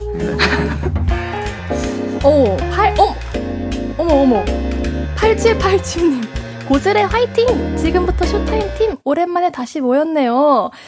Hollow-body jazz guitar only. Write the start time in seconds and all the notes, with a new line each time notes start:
0.20 F3 G#3 D4
0.57 F3 G#3 D4
1.11 F4
1.33 G#4
2.61 F4
2.84 G#4
4.13 F4
4.35 G#4
5.25 A#4
5.48 C5
8.26 C#5
8.48 D5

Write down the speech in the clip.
네. 어, 팔, 어머, 어머, 어머. 8787님, 고슬의 화이팅! 지금부터 쇼타임 팀, 오랜만에 다시 모였네요.